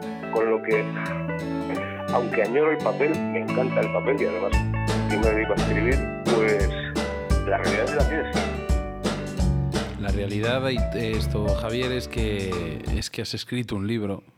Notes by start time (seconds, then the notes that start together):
Already playing: E2 A4 F#5
0.02 E3 A3 C#4 E4
0.23 G4 E5
0.36 A2
0.71 E3 A3 C#4 E4 C#5
0.93 E4 C#5
1.06 E2
1.28 D4 B4
1.39 E3 A3 C#4 E4
1.43 A4
1.61 C#4 E4
1.75 G2 G4 D5
1.97 F#4 D5
2.08 D3 G3 B3 G4
2.32 B3 G4 E5
2.45 D3 B4 F#5
2.80 D3 G3 B3 G4
3.00 A4 E5
3.14 A2
3.48 E3 A3 C#4 E4 C#5
3.70 E4 C#5
3.83 E2 E4 C#5
4.04 D4 B4
4.17 E3 A3 C#4 E4 C#5
4.52 A1 A2 C#5 A5, kick, closed hi-hat
4.74 C#5 A5
4.87 E3 A3 C#4 E4, snare, closed hi-hat
5.09 A4 F#5, closed hi-hat
5.22 B1 E2 A4 E5, kick, closed hi-hat
5.42 A4 F#5
5.56 A1 E3 A3 C#4 E4 A4 E5, snare, closed hi-hat
5.90 G1 G2 G4 E5, kick, closed hi-hat
6.25 D3 G3 B3 G4 D5, snare, closed hi-hat
6.48 closed hi-hat
6.59 D2 D3, kick, closed hi-hat
6.95 D3 G3 B3 D4 G4 B4, snare, closed hi-hat
7.30 G1 G2 G4 D5, kick, closed hi-hat
7.52 F#4 D5
7.64 D3 G3 B3 G4, snare, closed hi-hat
7.86 G4 E5, closed hi-hat
7.99 D2 D3 B4 F#5, kick, closed hi-hat
8.33 D3 G3 B3 G4 E5, snare, closed hi-hat
8.55 B3 F#4 G4 D5
8.69 G1 G2, kick, closed hi-hat
9.03 D3 G3 B3 G4, snare, closed hi-hat
9.26 closed hi-hat
9.37 C#2 F#2, kick, closed hi-hat
9.72 B1 G2, snare, closed hi-hat
10.08 A1 A2, kick, closed hi-hat
10.30 closed hi-hat
10.43 E3 A3 C#4 E4, cross-stick, closed hi-hat
10.76 B1 E2 E5, kick, closed hi-hat
11.00 closed hi-hat
11.13 C#2 E3 A3 C#4 E4, cross-stick, closed hi-hat
11.45 D2 D3 D5, kick, closed hi-hat
11.69 closed hi-hat
11.82 D3 A3 D4 F#4, cross-stick, closed hi-hat
12.17 A1 A2, kick, closed hi-hat
12.39 closed hi-hat
12.52 D3 A3 D4 F#4, cross-stick, closed hi-hat
12.86 D2 D3, kick, closed hi-hat